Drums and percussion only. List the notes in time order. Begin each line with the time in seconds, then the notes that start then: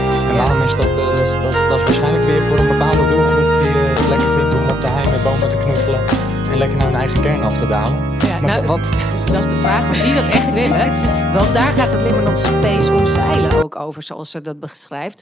0.12 snare, closed hi-hat
0.47 kick, closed hi-hat
0.82 kick, closed hi-hat
1.17 closed hi-hat
1.52 closed hi-hat
1.87 snare, clap, closed hi-hat
2.23 closed hi-hat
2.58 kick, closed hi-hat
2.93 kick, closed hi-hat
3.28 closed hi-hat
3.63 closed hi-hat
3.97 snare, clap
4.19 snare
4.52 mid tom
4.69 floor tom
4.88 floor tom
5.04 kick, crash
5.40 closed hi-hat
5.75 snare, closed hi-hat
6.09 snare, clap, closed hi-hat
6.45 closed hi-hat
6.81 kick, closed hi-hat
7.16 kick, closed hi-hat
7.50 closed hi-hat
7.86 closed hi-hat
8.20 snare, clap, closed hi-hat
8.57 closed hi-hat
8.92 kick, closed hi-hat
9.27 kick, closed hi-hat
9.62 closed hi-hat
9.97 closed hi-hat
10.32 snare, clap, closed hi-hat
10.69 closed hi-hat
11.04 kick, closed hi-hat
11.40 kick, snare
11.60 snare
11.77 snare
11.93 high tom
12.10 high tom
12.27 mid tom
12.45 clap, mid tom
12.63 mid tom
12.80 mid tom
12.98 floor tom
13.15 floor tom
13.34 floor tom
13.51 kick, closed hi-hat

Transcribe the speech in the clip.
En Ja. waarom is dat, eh, dat, is, dat, is, dat is waarschijnlijk weer voor een bepaalde doelgroep die eh, het lekker vindt om op de hei met bomen te knuffelen en lekker naar hun eigen kern af te dalen. Ja, Maar nou, wat- Dat is de vraag of die dat echt willen. Want daar gaat het liminal space omzeilen ook over, zoals ze dat beschrijft.